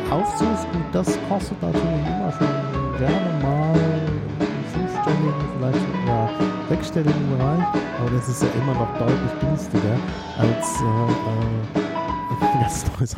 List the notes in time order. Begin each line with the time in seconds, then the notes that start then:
0.06 E2 F#2 E4, kick, snare
0.19 G#4
0.27 snare
0.31 A4
0.38 E2 E3 A3 C#4 E4, snare, hi-hat pedal
0.59 C#4 E4, snare
0.73 C#2 A2, kick, snare
0.94 snare
1.06 A1 E3 A3 C#4 E4, snare, hi-hat pedal
1.26 C#4 E4, snare
1.40 B1 E2, kick, snare
1.61 snare
1.72 C#2 E3 A3 C#4 E4, snare, hi-hat pedal
1.93 C#4 E4, snare
2.01 snare
2.05 A1 A2 F#5, kick, snare
2.26 E5, snare
2.39 B1 E3 A3 C#4 E4, snare, hi-hat pedal
2.58 C#4 E4, snare
2.68 snare
2.73 C#2 E2 C#5, kick, snare
2.93 B4, snare
3.06 D#2 E3 A3 C#4 E4 E5, snare, hi-hat pedal
3.27 C#4 E4, snare
3.40 E2, kick, snare
3.61 snare
3.74 F#2 E3 G#3 B3 E4, snare, hi-hat pedal
3.94 B3 E4, snare
4.07 G#2 B2, kick, snare
4.27 snare
4.40 A2 E3 G#3 B3 E4, snare, hi-hat pedal
4.60 B3 E4, snare
4.73 B2 F#4, kick, snare
4.93 G#4, snare
5.07 B1 F#3 B3 D#4 F#4 B4, snare, hi-hat pedal
5.26 D#4 F#4 C#5, snare
5.40 D#2 F#2, kick, snare
5.60 snare
5.72 C#2 F#3 B3 D#4 F#4, snare, hi-hat pedal
5.92 D#4 F#4 B4, muted upright bass stroke, snare
6.00 snare
6.07 B1 B2 G#4, kick, snare
6.26 D#4, snare
6.40 A1 F#3 B3 D#4 F#4, snare, hi-hat pedal
6.60 D#4 F#4, snare
6.67 snare
6.73 G#1 G#2, kick, snare
6.93 muted upright bass stroke, snare
7.07 F#1 F#2, snare, hi-hat pedal
7.27 snare
7.40 E1 E2 F#4, kick, snare
7.60 G#4, snare
7.73 B1 E3 G#3 B3 E4 B4, snare, hi-hat pedal
7.93 B3 E4 C#5, snare
8.07 G#1 B2, kick, snare
8.28 muted upright bass stroke, snare
8.41 A1 E3 G#3 B3 E4, snare, hi-hat pedal
8.61 B3 E4 B4, snare
8.74 B1 B2 G#4, kick, snare
8.94 D#4, snare
9.08 C#2 F#3 B3 D#4 F#4, snare, hi-hat pedal
9.28 D#4 F#4, snare
9.34 snare
9.41 D#2 F#2, kick, snare
9.61 snare
9.74 F#2 F#3 B3 D#4 F#4, snare, hi-hat pedal
9.94 D#4 F#4, snare
10.08 E2, kick, snare, crash
10.28 snare
10.41 D#2 E3 G#3 B3 E4 E5, snare, hi-hat pedal
10.60 B3 E4 B5, snare
10.69 snare
10.74 C#2 B2 B5, kick, snare
10.95 snare
11.07 B1 E3 G#3 B3 E4 B5, snare, hi-hat pedal
11.27 B3 E4, snare
11.42 G#1 E2, kick, snare
11.62 snare
11.74 A1 E3 G#3 B3 E4 E5, snare, hi-hat pedal
11.95 B5, snare
12.02 snare
12.08 G#1 B2 B5, kick, snare
12.28 snare
12.40 A1 E3 G#3 B3 E4 G#5, snare, hi-hat pedal
12.60 B3 E4, snare
12.69 snare
12.75 B1 E2, kick, snare